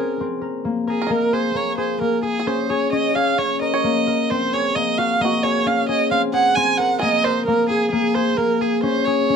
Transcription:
Already playing: A#3 C4 F#4 G#4 A#4
0.20 C4
0.41 A#4
0.65 A#3
0.87 G#4 A#4
1.02 A#4
1.07 A#3 D#5
1.11 A#4
1.33 G#4 C5
1.55 A#3 C#5
1.78 G#4 C5
2.01 A#3 A#4
2.23 G#4
2.40 G#4
2.47 C#4 C5
2.69 G#4 C#5
2.92 C#4 D#5
3.15 G#4 F5
3.38 C#4 C#5
3.61 A#4 D#5
3.74 C#5
3.84 A#3
4.07 A#4
4.30 C4 C5
4.53 G#4 C#5
4.75 A#3 D#5
4.98 F#4 F5
5.21 A#3 D#5
5.25 F#4
5.43 G#4 C#5
5.66 C#4 F5
5.89 G#4 D#5
6.11 C4 F5
6.33 G#4 F#5
6.55 C4 G#5
6.77 A#4 F#5
6.99 A#3 G#4 D#5
7.24 A#4 C5
7.46 A#3 A#4
7.69 G#4
7.91 A#3 G#4
8.15 G#4 C5
8.37 A#3 A#4
8.61 G#4
8.83 C#4 C5
9.05 G#4 C#5
9.30 C#4

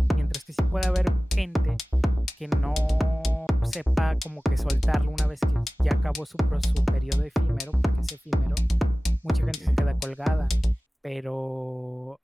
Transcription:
0.10 kick
0.23 A#1
0.34 open hi-hat
0.59 kick
0.72 A#1
0.83 A#1, open hi-hat
0.96 A#1, open hi-hat
1.07 kick
1.31 A#1, open hi-hat
1.55 kick
1.68 A#2
1.80 open hi-hat
1.93 C2
2.04 kick
2.17 A#1
2.28 open hi-hat
2.52 kick
2.65 A#1
2.76 A#1, open hi-hat
2.89 A#1, open hi-hat
3.01 kick
3.25 A#1, open hi-hat
3.49 kick
3.62 A#2
3.73 open hi-hat
3.86 C2
3.97 kick
4.10 A#1
4.22 open hi-hat
4.46 kick
4.59 A#1
4.70 A#1, open hi-hat
4.83 A#1, open hi-hat
4.94 kick
5.18 A#1, open hi-hat
5.43 kick
5.55 A#2
5.67 open hi-hat
5.80 C2
5.91 kick
6.04 A#1
6.15 open hi-hat
6.39 kick
6.52 A#1
6.63 A#1, open hi-hat
6.76 A#1, open hi-hat
6.88 kick
7.12 A#1, open hi-hat
7.36 kick
7.49 A#2
7.60 open hi-hat
7.73 C2
7.84 kick
7.97 A#1
8.09 open hi-hat
8.33 kick
8.46 A#1
8.57 A#1, open hi-hat
8.70 A#1, open hi-hat
8.81 kick
9.05 A#1, open hi-hat
9.30 kick
9.43 A#2
9.54 open hi-hat
9.67 C2
9.78 kick
9.91 A#1
10.02 open hi-hat
10.26 kick
10.39 A#1
10.51 A#1, open hi-hat
10.64 A#1, open hi-hat

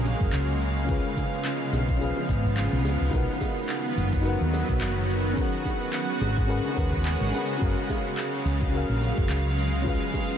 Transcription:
Already playing: A#1 C#3 F#3 G#3 A#3 C#4 F#4 G#4 A#4 F5
0.05 high bongo, shaker
0.21 F#1, kick, shaker
0.33 C#2, clap, shaker
0.61 F3 G#3 B3, shaker
0.77 shaker
0.85 C#4 F4
0.89 G#4 B4, kick, shaker
0.93 F5
1.17 kick, high bongo, shaker
1.34 shaker
1.45 clap, shaker
1.73 B1, high bongo, shaker
1.89 kick, shaker
1.97 C#4 F4 G#4
2.02 B4 F5, shaker
2.17 high bongo
2.29 G#1, kick, shaker
2.45 kick, shaker
2.57 clap, shaker
2.73 B1
2.85 C#2, high bongo, shaker
3.01 C#2, shaker
3.09 D#3 D#4 F#4 A#4, kick
3.13 B1 F#3 B4 F#5, shaker
3.41 kick, high bongo, shaker
3.58 shaker
3.69 clap, shaker
3.97 F#1, shaker
4.13 kick, shaker
4.21 D#4 F#4 A#4
4.26 B4 F#5, shaker
4.41 D#2
4.53 high bongo, shaker
4.69 B1, kick, shaker
4.81 F#1, clap, shaker
5.10 shaker
5.26 shaker
5.33 C#3 C#4 G#4, kick
5.38 G#3 A#4 B4 F#5, shaker
5.65 kick, high bongo, shaker
5.82 shaker
5.93 clap, shaker
6.21 G#1, high bongo, shaker
6.37 kick, shaker
6.47 C#4 G#4 A#4 B4 F#5, shaker
6.66 high bongo
6.75 D#2 C#4 G#4 A#4 B4 F#5, kick, shaker
6.93 kick, shaker
7.05 clap, shaker
7.21 G#1, shaker
7.31 C#4 G#4 A#4 B4, high bongo, shaker
7.36 F#5
7.50 shaker
7.57 C#4 F#4
7.61 F#1 F#3 G#3 G#4 A#4 F5, kick, shaker
7.90 kick, high bongo, shaker
8.06 shaker
8.17 clap, shaker
8.45 C#2, shaker
8.61 kick, shaker
8.69 C#4 F#4
8.74 G#4 A#4 F5, shaker
8.89 A#1
9.01 high bongo, shaker
9.18 F#1, kick, shaker
9.29 C#2, clap, shaker
9.58 F3 B3, shaker
9.75 shaker
9.82 C#4 F4, kick
9.86 G#4 B4 F5, shaker
10.14 kick, high bongo, shaker
10.30 shaker

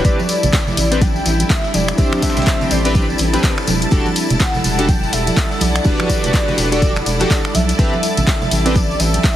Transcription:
Already playing: G3 D4 E4
0.04 A1 C4 D4 G4 B4 D5 A5 B5 A6, kick, closed hi-hat, tambourine
0.19 D5, tambourine, high conga
0.25 A4, closed hi-hat, open hi-hat, tambourine
0.43 A1 G5, closed hi-hat, tambourine, low conga
0.53 kick, snare, clap, closed hi-hat, tambourine
0.67 snare, tambourine, high conga, low conga
0.77 A1, closed hi-hat, open hi-hat, tambourine
0.91 C4 D4 G4 B4, snare, closed hi-hat, tambourine
1.01 G5, kick, closed hi-hat, tambourine, high conga
1.16 tambourine
1.26 A1, snare, closed hi-hat, open hi-hat, tambourine
1.40 closed hi-hat, tambourine, high conga
1.50 E5, kick, snare, clap, closed hi-hat, open hi-hat, tambourine
1.64 snare, tambourine
1.74 E1 D5, closed hi-hat, open hi-hat, tambourine, high conga
1.88 finger snap, closed hi-hat, tambourine
1.97 A1 C4 D4 G4 C5 E5, kick, closed hi-hat, tambourine
2.12 finger snap, tambourine, high conga
2.22 E5, kick, snare, closed hi-hat, open hi-hat, tambourine
2.30 snare, closed hi-hat
2.37 A1, snare, closed hi-hat, tambourine, low conga
2.42 snare, closed hi-hat
2.46 kick, snare, clap, closed hi-hat, tambourine
2.61 closed hi-hat, tambourine, high conga, low conga
2.71 A1 D5, open hi-hat, tambourine
2.85 C4 D4 G4 B4, closed hi-hat, tambourine
2.95 kick, closed hi-hat, tambourine, high conga
3.10 tambourine
3.18 A1, snare, closed hi-hat, open hi-hat, tambourine
3.33 C4 D4 G4 B4, snare, closed hi-hat, tambourine, high conga
3.43 kick, snare, clap, closed hi-hat, tambourine
3.58 finger snap, tambourine
3.67 E1, closed hi-hat, open hi-hat, tambourine, high conga
3.82 closed hi-hat, tambourine
3.91 E1 D4 F#4 G4 A4 F#5, kick, closed hi-hat, tambourine
4.05 tambourine, high conga
4.16 closed hi-hat, open hi-hat, tambourine
4.30 E1, closed hi-hat, tambourine, low conga
4.40 F#5, kick, snare, clap, closed hi-hat, tambourine
4.54 snare, tambourine, high conga, low conga
4.64 E1 F#5, closed hi-hat, open hi-hat, tambourine
4.78 D4 F#4 G4 A4, snare, closed hi-hat, tambourine
4.89 G5, kick, closed hi-hat, tambourine, high conga
5.03 tambourine
5.13 E1 E5, snare, closed hi-hat, open hi-hat, tambourine
5.27 closed hi-hat, tambourine, high conga
5.37 E5, kick, snare, clap, closed hi-hat, open hi-hat, tambourine
5.51 snare, tambourine
5.61 B1 D5, closed hi-hat, open hi-hat, tambourine, high conga
5.76 finger snap, closed hi-hat, tambourine
5.84 E1 D4 F#4 G4 B4, kick, closed hi-hat, tambourine
6.00 finger snap, tambourine, high conga
6.09 kick, closed hi-hat, open hi-hat, tambourine
6.24 E1, closed hi-hat, tambourine, low conga
6.34 kick, snare, clap, closed hi-hat, tambourine
6.48 closed hi-hat, tambourine, high conga, low conga
6.58 E1, open hi-hat, tambourine
6.72 D4 F#4 G4 A4, closed hi-hat, tambourine
6.82 kick, closed hi-hat, tambourine, high conga
6.96 finger snap, tambourine
7.06 E1, snare, closed hi-hat, open hi-hat, tambourine
7.20 D4 F#4 G4 A4, snare, closed hi-hat, tambourine, high conga
7.30 kick, snare, clap, closed hi-hat, tambourine
7.45 finger snap, tambourine
7.55 B1 E5, closed hi-hat, open hi-hat, tambourine, high conga
7.69 closed hi-hat, tambourine
7.78 A1 G3 C4 D4 G4 B4 E5 A5 B5 A6, kick, closed hi-hat, tambourine
7.93 tambourine, high conga
8.03 closed hi-hat, open hi-hat, tambourine
8.17 A1, closed hi-hat, tambourine, low conga
8.27 kick, snare, clap, closed hi-hat, tambourine
8.42 snare, tambourine, high conga, low conga
8.47 G5
8.51 A1, closed hi-hat, open hi-hat, tambourine
8.65 C4 D4 G4 B4, snare, closed hi-hat, tambourine
8.75 D5, kick, closed hi-hat, tambourine, high conga
8.91 tambourine
9.00 A1 E5, snare, closed hi-hat, open hi-hat, tambourine
9.14 closed hi-hat, tambourine, high conga
9.24 kick, snare, clap, closed hi-hat, open hi-hat, tambourine

